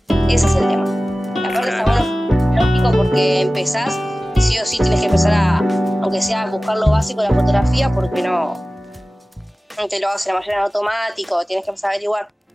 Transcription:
0.09 0.55 E1 loud
0.09 0.52 G3 medium
0.09 0.53 B3 medium
0.09 0.53 D4 medium
0.09 0.39 E4 loud
0.09 0.54 F#4 medium
0.43 0.89 G4 medium
0.59 1.67 G3 medium
0.59 1.67 B3 medium
0.59 1.68 D4 medium
0.59 1.68 F#5 medium
1.35 1.82 F#4 medium
1.86 1.98 G1 medium
1.86 1.98 G4 medium
1.99 2.27 E4 medium
2.29 2.58 B1 loud
2.29 2.98 F#3 medium
2.29 2.99 B3 medium
2.29 2.99 D4 medium
2.29 3.00 F#4 medium
2.60 3.05 B1 loud
2.60 2.89 F#4 loud
2.93 3.39 A4 medium
3.12 4.18 D3 medium
3.12 4.18 B3 medium
3.12 4.19 D4 medium
3.12 4.19 F#5 medium
3.86 4.32 G4 medium
4.36 4.48 A1 medium
4.36 4.48 F#4 medium
4.79 4.96 B1 medium
4.79 5.08 F#3 medium
4.79 5.08 B3 medium
4.79 5.08 D4 medium
4.79 5.09 F#4 loud
5.09 5.54 E2 loud
5.09 5.53 G3 medium
5.09 5.53 B3 medium
5.09 5.53 D4 medium
5.09 5.54 F#4 medium
5.60 6.67 G3 medium
5.60 6.67 B3 medium
5.60 6.68 D4 medium
5.60 6.68 F#4 medium
6.86 6.98 D2 medium
7.29 7.58 B1 medium
7.29 7.98 F#3 medium
7.29 7.99 B3 medium
7.29 7.99 D4 medium
7.29 8.00 F#4 medium
7.62 8.04 B1 loud
8.12 9.18 F#3 medium
8.12 9.18 B3 medium
8.12 9.19 D4 medium
8.12 9.19 F#4 medium
9.36 9.48 A1 medium
9.79 9.96 B1 medium
9.79 10.07 F#3 medium
9.79 10.08 B3 medium
9.79 10.08 D4 medium
9.79 10.09 F#4 loud

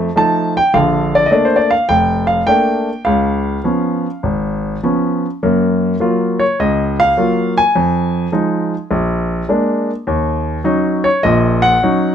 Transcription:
0.00 0.13 C6 medium
0.16 0.56 F3 soft
0.16 0.56 A3 soft
0.16 0.57 D#4 soft
0.16 0.53 A5 medium
0.57 0.75 G5 medium
0.74 1.24 A#1 medium
0.74 1.24 D3 medium
0.74 1.14 F5 medium
1.15 1.29 D5 medium
1.26 1.34 D#5 medium
1.31 1.72 A3 soft
1.31 1.72 A#3 soft
1.31 1.73 D4 medium
1.31 1.45 D5 medium
1.45 1.58 C5 medium
1.56 1.69 D5 medium
1.71 1.90 F5 medium
1.89 2.40 F1 medium
1.89 2.25 G5 medium
2.27 2.45 F5 medium
2.47 2.88 A3 soft
2.47 2.88 A#3 soft
2.47 2.88 D4 soft
2.47 3.07 G5 medium
3.05 3.56 C#2 medium
3.05 4.78 F5 medium
3.64 4.05 F3 soft
3.64 4.05 B3 soft
3.64 4.05 C#4 soft
4.23 4.75 G#1 medium
4.83 5.25 F3 soft
4.83 5.25 B3 soft
4.83 5.25 C#4 soft
5.43 5.93 F#2 medium
5.43 5.93 A#3 medium
6.00 6.41 F#3 soft
6.00 6.41 A#3 soft
6.00 6.42 F4 medium
6.39 6.59 C#5 medium
6.59 7.10 C#2 medium
6.59 6.96 D#5 medium
7.00 7.53 F5 loud
7.17 7.58 F#3 soft
7.17 7.58 A#3 soft
7.17 7.58 F4 soft
7.57 8.30 G#5 medium
7.75 8.25 F2 medium
8.32 8.73 F3 soft
8.32 8.73 G#3 soft
8.32 8.74 D#4 medium
8.91 9.41 A#1 medium
9.49 9.90 G#3 soft
9.49 9.90 A#3 soft
9.49 9.90 D4 medium
10.07 10.57 D#2 medium
10.64 11.06 F#3 medium
10.64 11.06 C#4 soft
10.64 11.06 D#4 medium
11.04 11.22 C#5 medium
11.23 11.75 A#1 medium
11.23 11.75 A#2 medium
11.23 11.64 D#5 medium
11.62 12.15 F#5 medium
11.83 12.15 F#3 medium
11.83 12.15 C#4 soft
11.83 12.15 D#4 medium

